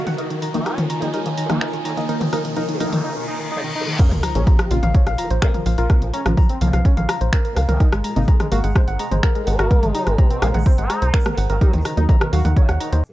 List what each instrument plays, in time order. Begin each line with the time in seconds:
Already playing: ambient pad F#4 D#5 A#5, riser
0.07 analog synth lead D#3, synth pluck F#5, closed hi-hat, mid tom
0.18 analog synth lead D#4, ambient pad F4, synth pluck A#4, closed hi-hat
0.30 analog synth lead D#3, closed hi-hat
0.42 analog synth lead D#3, synth pluck A#5, open hi-hat
0.46 ambient pad G#5
0.50 synth stab D#3 F3 A#3, ambient pad C#5
0.54 analog synth lead D#4, closed hi-hat
0.66 analog synth lead D#4, synth pluck A#4, cross-stick, closed hi-hat
0.78 analog synth lead D#3, closed hi-hat, mid tom
0.90 analog synth lead D#3, synth pluck A#5, open hi-hat
1.02 synth stab D#3 F3 A#3, analog synth lead D#4, closed hi-hat
1.14 analog synth lead D#4, synth pluck A#4, closed hi-hat
1.26 analog synth lead D#3, closed hi-hat
1.38 analog synth lead D#3, synth pluck A#5, open hi-hat
1.50 synth stab D#3 F3 A#3, analog synth lead D#4, cross-stick, closed hi-hat, mid tom
1.61 analog synth lead D#4, synth pluck A#4, finger snap, closed hi-hat
1.73 analog synth lead D#3, closed hi-hat
1.85 analog synth lead D#3, synth pluck A#5, open hi-hat
1.97 synth stab D#3 F3 A#3, analog synth lead D#4, closed hi-hat
2.09 synth stab D#3 F3 A#3, analog synth lead D#4, synth pluck A#4, closed hi-hat
2.21 analog synth lead D#3, closed hi-hat, mid tom
2.33 synth stab D#3 F3 A#3, analog synth lead D#4, synth pluck A#4, cross-stick, open hi-hat
2.45 analog synth lead D#3, closed hi-hat
2.57 synth stab D#3 F3 A#3, analog synth lead D#4, synth pluck A#4, closed hi-hat
2.69 analog synth lead D#3, closed hi-hat
2.80 synth stab D#3 F3 A#3, analog synth lead D#4, synth pluck A#4, open hi-hat
2.92 analog synth lead D#3, open hi-hat, mid tom
3.04 analog synth lead D#4, reverse cymbal
3.16 analog synth lead D#3
3.28 analog synth lead D#4
3.40 analog synth lead D#3
3.52 analog synth lead D#4
3.64 analog synth lead D#3
3.75 analog synth lead D#4
3.88 analog synth lead D#3
3.99 analog synth lead C#4, synth pluck A#4, kick, closed hi-hat, crash, sub drop
4.11 analog synth bass A#1, analog synth lead F3, closed hi-hat, mid tom
4.23 analog synth lead F3, synth pluck A#5, cross-stick, open hi-hat
4.35 analog synth bass A#1, synth stab C#3 F3 A#3, analog synth lead C#4, closed hi-hat
4.47 analog synth lead F3, synth pluck A#5, kick, closed hi-hat
4.59 analog synth lead F3, cross-stick, closed hi-hat
4.71 analog synth bass A#1, synth stab C#3 F3 A#3, analog synth lead F4, synth pluck F5, open hi-hat
4.83 analog synth bass A#1, analog synth lead F3, synth pluck F5, closed hi-hat, mid tom
4.95 analog synth lead F3, synth pluck C#5, kick, closed hi-hat
5.07 analog synth bass A#1, synth pluck F5, cross-stick, closed hi-hat
5.18 analog synth lead F3, synth pluck A#5, ambient pad A#5, open hi-hat
5.30 analog synth bass A#1, analog synth lead F3, synth pluck C5, closed hi-hat
5.42 synth pluck A#4, finger snap, kick, cross-stick, closed hi-hat
5.54 analog synth lead F3, synth pluck A#4, closed hi-hat, mid tom
5.66 analog synth bass A#1, analog synth lead F3, synth pluck F5, open hi-hat
5.78 analog synth bass A#1, analog synth lead F4, synth pluck A#4, closed hi-hat
5.90 analog synth lead F3, synth pluck A#4, kick, cross-stick, closed hi-hat
6.02 analog synth bass A#1, analog synth lead F3, closed hi-hat
6.14 analog synth lead C#4, synth pluck A#5, open hi-hat
6.26 analog synth bass A#1, synth stab C#3 F3 A#3, analog synth lead F3, cross-stick, closed hi-hat, mid tom
6.37 synth pluck A#5, kick, closed hi-hat
6.49 analog synth lead C4, closed hi-hat
6.61 analog synth bass C2, synth stab C#3 F3 A#3, analog synth lead F3, synth pluck F5, open hi-hat
6.73 analog synth bass C2, analog synth lead F3, synth pluck F5, cross-stick, closed hi-hat
6.85 analog synth lead C#4, synth pluck C#5, kick, closed hi-hat
6.97 analog synth bass A#1, analog synth lead F3, synth pluck F5, closed hi-hat, mid tom
7.09 analog synth lead F3, synth pluck A#5, cross-stick, open hi-hat
7.21 analog synth bass A#1, synth pluck C5, closed hi-hat
7.33 synth pluck A#4, finger snap, kick
7.45 synth pluck A#4, closed hi-hat
7.57 analog synth bass C#2, synth pluck F5, cross-stick, open hi-hat
7.69 analog synth bass C#2, synth pluck A#4, closed hi-hat, mid tom
7.80 analog synth lead D#4, ambient pad G#4, synth pluck A#4, kick, closed hi-hat
7.92 analog synth bass G#1, analog synth lead G#3, cross-stick, closed hi-hat
8.04 analog synth lead G#3, synth pluck A#5, open hi-hat
8.16 analog synth bass G#1, synth stab C3 G#3 A#3, analog synth lead D#4, closed hi-hat
8.28 analog synth lead G#3, synth pluck A#5, kick, closed hi-hat
8.40 analog synth lead G#3, ambient pad C5, cross-stick, closed hi-hat, mid tom
8.52 analog synth bass G#1, synth stab C3 G#3 A#3, analog synth lead F#4, synth pluck F5, open hi-hat
8.64 analog synth bass G#1, analog synth lead G#3, synth pluck F#5, closed hi-hat
8.76 analog synth lead G#3, synth pluck C5, kick, cross-stick, closed hi-hat
8.88 analog synth bass G#1, synth pluck F#5, closed hi-hat
8.99 analog synth lead G#3, synth pluck A#5, open hi-hat
9.11 analog synth bass G#1, analog synth lead G#3, synth pluck C5, closed hi-hat, mid tom
9.23 synth pluck A#4, finger snap, kick, cross-stick, closed hi-hat
9.35 analog synth lead G#3, synth pluck A#4, closed hi-hat
9.47 analog synth bass G#1, analog synth lead G#3, synth pluck F#5, open hi-hat
9.59 analog synth bass G#1, analog synth lead F#4, synth pluck A#4, cross-stick, closed hi-hat
9.71 analog synth lead G#3, synth pluck A#4, kick, closed hi-hat
9.83 analog synth bass G#1, analog synth lead G#3, closed hi-hat, mid tom
9.95 analog synth lead D#4, synth pluck A#5, open hi-hat
10.07 analog synth bass G#1, analog synth lead G#3, cross-stick, closed hi-hat
10.18 analog synth lead G#3, synth pluck A#5, kick, closed hi-hat
10.30 analog synth lead C4, closed hi-hat
10.42 analog synth bass A#1, synth stab C3 G#3 A#3, analog synth lead G#3, synth pluck F5, cross-stick, open hi-hat
10.54 analog synth bass A#1, analog synth lead G#3, synth pluck F#5, closed hi-hat, mid tom
10.66 analog synth lead C4, synth pluck C5, kick, closed hi-hat
10.78 analog synth bass G#1, analog synth lead G#3, synth pluck F#5, closed hi-hat
10.90 analog synth lead G#3, synth pluck A#5, cross-stick, open hi-hat
11.02 analog synth bass C2, synth pluck C5, closed hi-hat
11.14 synth pluck A#4, finger snap, kick, closed hi-hat
11.26 synth stab C3 G#3 A#3, synth pluck A#4, cross-stick, closed hi-hat, mid tom
11.38 analog synth bass G#1, synth pluck F#5, open hi-hat
11.50 analog synth bass G#1, synth pluck A#4, closed hi-hat
11.61 analog synth lead D#4, ambient pad F#4, synth pluck A#4, kick, closed hi-hat
11.73 analog synth bass D#2, analog synth lead D#3, closed hi-hat, mid tom
11.85 analog synth lead D#3, synth pluck A#5, cross-stick, open hi-hat
11.97 analog synth bass D#2, synth stab D#3 F#3 A#3, analog synth lead D#4, closed hi-hat
12.06 analog synth lead D#3, ambient pad D#5, synth pluck A#5, kick, closed hi-hat
12.21 analog synth lead D#3, synth pluck A#4, cross-stick, closed hi-hat
12.33 analog synth bass D#2, synth stab D#3 F#3 A#3, analog synth lead F#4, synth pluck F5, open hi-hat
12.45 analog synth bass D#2, analog synth lead D#3, synth pluck F#5, closed hi-hat, mid tom
12.56 analog synth lead D#3, synth pluck C#5, kick, closed hi-hat
12.69 analog synth bass D#2, synth pluck F#5, cross-stick, closed hi-hat
12.80 analog synth lead D#3, synth pluck A#5, open hi-hat
12.93 analog synth bass D#2, analog synth lead D#3, synth pluck C5, closed hi-hat